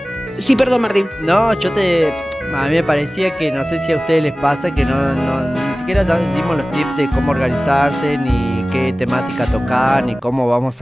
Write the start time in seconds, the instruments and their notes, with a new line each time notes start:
0.04 tuba B1, clarinet B4
0.26 clarinet A4
0.40 accordion B3, clarinet A4
0.45 accordion D#4 F#4, clarinet G#4
0.66 clarinet G#4
0.83 accordion B3 D#4 F#4
1.05 clarinet B4
1.23 tuba C#2, clarinet G#4
1.62 accordion C#4 E4 G#4
2.01 accordion C#4 E4 G#4, clarinet C#5
2.40 tuba B1, clarinet B4
2.61 clarinet A4
2.79 accordion B3 D#4 F#4
3.00 clarinet B4
3.17 accordion B3 D#4 F#4, clarinet C#5
3.40 clarinet D#5
3.57 tuba E2, clarinet E5
3.96 accordion B3 E4 G#4
4.18 tuba B1
4.35 tuba C#2, accordion B3 E4 G#4, clarinet C#4
4.58 tuba D#2
4.76 tuba E2, clarinet B3, kick, crash
4.97 clarinet A3
5.14 clarinet G#3, accordion B3 E4 G#4, closed hi-hat
5.36 clarinet G#3
5.54 accordion B3 E4 G#4, snare, closed hi-hat
5.76 clarinet B3
5.93 tuba B1, clarinet F#3, kick, closed hi-hat
6.32 accordion B3 D#4 F#4, closed hi-hat
6.71 accordion B3 D#4 F#4, clarinet C#4, snare, closed hi-hat
7.11 tuba E2, clarinet B3, kick, closed hi-hat
7.31 clarinet A3
7.48 clarinet G#3, accordion G#3 B3 E4, closed hi-hat
7.68 clarinet C#4
7.89 accordion G#3 B3 E4, snare, closed hi-hat
8.08 clarinet B3
8.26 tuba F#2, clarinet C#4, kick, closed hi-hat
8.68 accordion F#3 A#3 C#4, closed hi-hat
9.05 accordion F#3 A#3 C#4, clarinet C#4, snare, closed hi-hat
9.29 snare
9.41 clarinet B3, snare
9.47 tuba B1, kick, closed hi-hat
9.67 clarinet A3
9.85 accordion F#3 B3 D#4, clarinet G#3, closed hi-hat
10.06 clarinet G#3